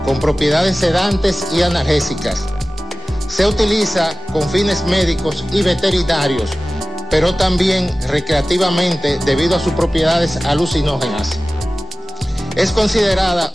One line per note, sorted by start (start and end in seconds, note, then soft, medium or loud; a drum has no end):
0.00 0.36 D2 medium
0.00 1.08 G3 loud
0.00 1.08 D4 medium
0.00 1.08 E4 medium
0.00 1.08 G4 loud
0.00 13.46 G4 medium
0.00 13.46 F#5 medium
0.00 3.51 D6 loud
0.08 snare soft
0.08 closed hi-hat soft
0.08 shaker soft
0.21 kick loud
0.21 shaker medium
0.38 0.96 B1 medium
0.38 closed hi-hat medium
0.38 shaker soft
0.51 snare loud
0.51 closed hi-hat medium
0.51 shaker soft
0.68 closed hi-hat soft
0.68 shaker soft
0.81 snare soft
0.81 shaker medium
0.98 closed hi-hat medium
0.98 shaker soft
1.11 1.38 G3 medium
1.11 1.38 D4 medium
1.11 1.38 E4 medium
1.11 1.38 F#4 medium
1.11 kick loud
1.11 closed hi-hat medium
1.11 shaker soft
1.28 closed hi-hat soft
1.28 shaker soft
1.41 1.60 G3 medium
1.41 1.60 D4 medium
1.41 1.60 E4 medium
1.41 1.60 F#4 loud
1.41 shaker medium
1.46 shaker medium
1.50 shaker soft
1.54 snare soft
1.54 closed hi-hat soft
1.54 shaker soft
1.58 1.99 D2 loud
1.58 shaker soft
1.61 shaker soft
1.65 shaker soft
1.68 snare loud
1.68 closed hi-hat medium
1.68 shaker soft
2.01 2.29 A1 medium
2.01 2.20 G3 medium
2.01 2.20 D4 medium
2.01 2.20 E4 medium
2.01 2.20 F#4 loud
2.01 shaker medium
2.18 closed hi-hat soft
2.18 shaker soft
2.21 closed hi-hat soft
2.25 closed hi-hat soft
2.28 2.76 G1 loud
2.28 closed hi-hat soft
2.31 closed hi-hat medium
2.31 shaker soft
2.35 closed hi-hat soft
2.40 closed hi-hat soft
2.44 closed hi-hat soft
2.48 closed hi-hat soft
2.48 shaker soft
2.61 kick loud
2.61 shaker medium
2.78 2.94 G3 medium
2.78 2.94 D4 medium
2.78 2.94 E4 medium
2.78 2.94 G4 medium
2.78 closed hi-hat medium
2.78 shaker soft
2.91 snare loud
2.91 closed hi-hat medium
2.91 shaker soft
3.08 3.24 G3 medium
3.08 3.24 D4 medium
3.08 3.24 E4 medium
3.08 3.24 F#4 medium
3.08 kick loud
3.08 closed hi-hat soft
3.08 shaker soft
3.21 shaker medium
3.38 3.49 A1 medium
3.38 closed hi-hat soft
3.38 shaker soft
3.51 3.66 E1 medium
3.51 3.70 G3 loud
3.51 3.70 D4 medium
3.51 3.70 E4 medium
3.51 3.70 F#4 loud
3.51 11.91 A5 loud
3.51 kick loud
3.51 closed hi-hat medium
3.51 shaker soft
3.68 closed hi-hat soft
3.68 shaker soft
3.81 4.00 G3 loud
3.81 4.00 D4 medium
3.81 4.00 E4 medium
3.81 4.00 F#4 loud
3.81 shaker medium
3.98 snare soft
3.98 closed hi-hat soft
4.05 shaker soft
4.11 snare loud
4.11 closed hi-hat medium
4.11 shaker soft
4.28 4.56 B1 medium
4.28 shaker soft
4.41 4.67 G3 medium
4.41 4.67 D4 medium
4.41 4.67 E4 medium
4.41 4.67 F#4 loud
4.41 shaker medium
4.58 5.16 D2 loud
4.58 closed hi-hat soft
4.58 shaker soft
4.71 5.88 G3 medium
4.71 5.88 D4 medium
4.71 5.88 E4 medium
4.71 5.88 G4 loud
4.71 closed hi-hat medium
4.71 shaker soft
4.88 snare soft
4.88 closed hi-hat soft
4.88 shaker soft
5.01 kick loud
5.01 shaker medium
5.18 5.76 B1 loud
5.18 closed hi-hat medium
5.18 shaker soft
5.32 snare loud
5.32 closed hi-hat medium
5.32 shaker soft
5.49 closed hi-hat soft
5.49 shaker soft
5.62 snare medium
5.62 shaker medium
5.79 closed hi-hat soft
5.79 shaker soft
5.91 6.18 G3 medium
5.91 6.18 D4 medium
5.91 6.18 E4 medium
5.91 6.18 F#4 medium
5.91 kick loud
5.91 closed hi-hat medium
5.91 shaker soft
6.09 closed hi-hat soft
6.09 shaker soft
6.21 6.40 G3 medium
6.21 6.40 D4 medium
6.21 6.40 E4 medium
6.21 6.40 F#4 loud
6.21 shaker medium
6.38 6.79 D2 loud
6.38 snare soft
6.38 closed hi-hat soft
6.38 shaker soft
6.52 snare loud
6.52 closed hi-hat medium
6.52 shaker soft
6.69 shaker soft
6.81 7.00 G3 medium
6.81 7.00 D4 medium
6.81 7.00 E4 medium
6.81 7.00 F#4 loud
6.81 shaker medium
6.98 closed hi-hat soft
6.98 shaker soft
7.11 7.55 E1 medium
7.11 closed hi-hat medium
7.11 shaker soft
7.28 closed hi-hat soft
7.28 shaker soft
7.41 kick loud
7.41 shaker medium
7.58 8.16 B1 loud
7.58 closed hi-hat medium
7.58 shaker soft
7.71 snare loud
7.71 closed hi-hat medium
7.71 shaker soft
7.88 kick loud
7.88 closed hi-hat soft
7.88 shaker soft
8.01 shaker medium
8.18 closed hi-hat soft
8.18 shaker soft
8.31 8.46 E1 medium
8.31 8.50 G3 medium
8.31 8.50 D4 medium
8.31 8.50 E4 medium
8.31 8.50 F#4 loud
8.31 kick loud
8.31 closed hi-hat medium
8.31 shaker soft
8.36 shaker soft
8.40 shaker soft
8.44 shaker soft
8.48 closed hi-hat soft
8.48 shaker soft
8.51 shaker soft
8.55 shaker soft
8.58 shaker soft
8.61 8.80 G3 medium
8.61 8.80 D4 medium
8.61 8.80 E4 medium
8.61 8.80 F#4 loud
8.61 shaker medium
8.78 snare soft
8.78 closed hi-hat medium
8.78 shaker soft
8.91 snare loud
8.91 closed hi-hat medium
8.91 shaker soft
9.08 9.36 B1 loud
9.08 shaker soft
9.21 9.47 G3 medium
9.21 9.47 D4 medium
9.21 9.47 E4 medium
9.21 9.48 F#4 loud
9.21 shaker medium
9.38 9.96 D2 loud
9.38 closed hi-hat soft
9.38 shaker soft
9.51 10.68 G3 medium
9.51 10.68 D4 medium
9.51 10.68 E4 medium
9.51 10.68 G4 loud
9.51 closed hi-hat medium
9.51 shaker soft
9.68 snare soft
9.68 closed hi-hat soft
9.68 shaker soft
9.81 kick loud
9.81 shaker medium
9.98 10.56 B1 loud
9.98 closed hi-hat medium
9.98 shaker soft
10.11 snare loud
10.11 closed hi-hat medium
10.11 shaker soft
10.28 closed hi-hat soft
10.28 shaker soft
10.41 snare medium
10.41 shaker medium
10.58 closed hi-hat soft
10.58 shaker soft
10.71 10.98 G3 medium
10.71 10.98 D4 medium
10.71 10.99 E4 medium
10.71 10.99 F#4 medium
10.71 kick loud
10.71 closed hi-hat medium
10.71 shaker soft
10.88 closed hi-hat soft
10.88 shaker soft
11.01 11.21 G3 medium
11.01 11.20 D4 medium
11.01 11.21 E4 medium
11.01 11.20 F#4 loud
11.01 shaker medium
11.18 11.59 D2 loud
11.18 snare soft
11.18 closed hi-hat medium
11.18 shaker soft
11.31 snare loud
11.31 closed hi-hat medium
11.31 shaker soft
11.49 closed hi-hat soft
11.49 shaker soft
11.61 11.80 G3 medium
11.61 11.80 D4 medium
11.61 11.80 E4 medium
11.61 11.80 F#4 loud
11.61 kick medium
11.61 shaker medium
11.79 closed hi-hat medium
11.79 shaker soft
11.92 13.46 E6 medium
11.92 closed hi-hat medium
11.92 shaker soft
12.09 closed hi-hat soft
12.09 shaker soft
12.21 12.66 E1 medium
12.21 kick loud
12.21 shaker medium
12.38 12.54 G3 medium
12.38 12.54 D4 medium
12.38 12.54 E4 medium
12.38 12.54 G4 medium
12.38 closed hi-hat medium
12.38 shaker soft
12.51 snare loud
12.51 closed hi-hat medium
12.51 shaker soft
12.68 13.09 A1 loud
12.68 12.84 G3 medium
12.68 12.84 D4 medium
12.68 12.84 E4 medium
12.68 12.84 F#4 medium
12.68 kick loud
12.68 closed hi-hat soft
12.68 shaker soft
12.81 kick medium
12.81 snare medium
12.81 shaker medium
12.99 snare medium
12.99 closed hi-hat soft
12.99 shaker soft
13.11 13.26 E1 loud
13.11 13.31 G3 loud
13.11 13.30 D4 medium
13.11 13.30 E4 medium
13.11 13.30 F#4 loud
13.11 kick loud
13.11 closed hi-hat medium
13.11 shaker soft
13.28 closed hi-hat soft
13.28 shaker soft
13.41 13.46 G3 loud
13.41 13.46 D4 medium
13.41 13.46 E4 medium
13.41 13.46 F#4 loud
13.41 shaker medium